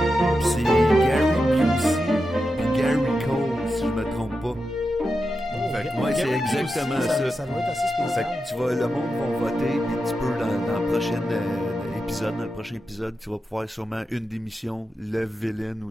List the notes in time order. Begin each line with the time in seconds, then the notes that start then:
Already playing: D2 A#4 A#5
0.20 D2 F3 F4
0.43 F3 F4
0.66 D#2 G3 C4 A4 A5
0.88 G3 C4 G4 G5
1.13 D#2 G3 C4 D#4 D#5
1.36 G3 C4 C5
1.59 F2 A#3 D4 F4 F5
1.82 A#3 D4 D#4 D#5
2.07 F2 A3 D4 D#4 D5
2.31 A3 C4 D#4 C5
2.56 A#1 A#3 C4 D4 C5
2.82 A#3 D4
3.07 A#1 A#3 D4 A#4
3.32 A#3 D4
3.57 A#1 A#3 D4
3.81 A#3 D4
4.05 A#1 A#3 D4
4.30 A#3 D4
4.55 A#2 A#4
5.03 G3 A#3 D#4 G4 D#5
5.29 F5
5.53 A#2
6.00 G3 A#3 D#4 G4 D#5
6.24 A5
6.48 A#2 G5
6.73 F5
6.97 F3 C4 D#4 A4 D#5
7.23 D#5
7.49 A#2 F5
8.03 F3 C4 D#4 A4
8.32 D#5
8.60 A#2 F3 A#3 D4 A#4